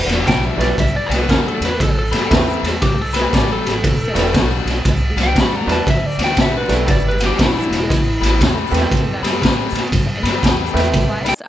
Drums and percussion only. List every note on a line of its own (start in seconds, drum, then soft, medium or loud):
0.09 snare soft
0.09 ride medium
0.27 kick medium
0.27 snare loud
0.27 ride medium
0.60 snare soft
0.60 ride medium
0.78 kick medium
0.78 snare soft
0.78 ride medium
1.11 snare soft
1.11 ride medium
1.29 kick medium
1.29 snare medium
1.29 ride medium
1.62 snare soft
1.62 ride medium
1.80 kick medium
1.80 snare soft
1.80 ride medium
2.12 snare soft
2.12 ride medium
2.31 kick medium
2.31 snare loud
2.31 ride medium
2.64 snare soft
2.64 ride medium
2.82 kick medium
2.82 snare soft
2.82 ride medium
3.14 snare soft
3.14 ride medium
3.33 kick medium
3.33 snare loud
3.33 ride medium
3.66 snare soft
3.66 ride medium
3.84 kick medium
3.84 snare soft
3.84 ride medium
4.16 snare soft
4.16 ride medium
4.34 kick medium
4.34 snare loud
4.34 ride medium
4.67 snare soft
4.67 ride medium
4.85 kick medium
4.85 snare soft
4.85 ride medium
5.18 snare soft
5.18 ride medium
5.36 kick medium
5.36 snare loud
5.36 ride medium
5.69 snare soft
5.69 ride medium
5.87 kick medium
5.87 snare soft
5.87 ride medium
6.19 snare soft
6.19 ride medium
6.37 kick medium
6.37 snare loud
6.37 ride medium
6.69 snare soft
6.69 ride medium
6.88 kick medium
6.88 snare soft
6.88 ride medium
7.20 snare soft
7.20 ride medium
7.39 kick medium
7.39 snare loud
7.39 ride medium
7.72 snare soft
7.72 ride medium
7.90 kick medium
7.90 snare soft
7.90 ride medium
8.23 snare soft
8.23 ride medium
8.41 kick medium
8.41 snare loud
8.41 ride medium
8.74 snare soft
8.74 ride medium
8.92 kick medium
8.92 snare soft
8.92 ride medium
9.24 snare soft
9.24 ride medium
9.42 kick medium
9.42 snare loud
9.42 ride medium
9.75 snare soft
9.75 ride medium
9.92 kick medium
9.92 snare soft
9.92 ride medium
10.25 snare soft
10.25 ride medium
10.43 kick medium
10.43 snare loud
10.43 ride medium
10.76 snare soft
10.76 ride medium
10.93 kick medium
10.93 snare soft
10.93 ride medium
11.26 snare soft
11.26 ride medium